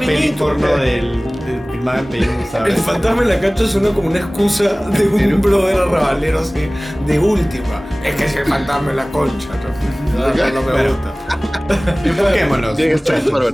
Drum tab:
HH |x-x-x-x---------|x-x-x-x-x-x-x-x-|x-x-x-x-x-x-x-xx|x-x-x-x-x-x-x-x-|
SD |----o---------oo|----o----o--o---|----o-------o---|----o-------o---|
BD |------ooo-------|o-----ooo-o-----|------ooo-o---o-|o-----ooo-o-----|

HH |x-xxx-x-x-x-x-xx|x-xxx-x-x-x-x-xx|
SD |----o----o--o---|----o----o--o---|
BD |------ooo-o---o-|o-----ooo-o-----|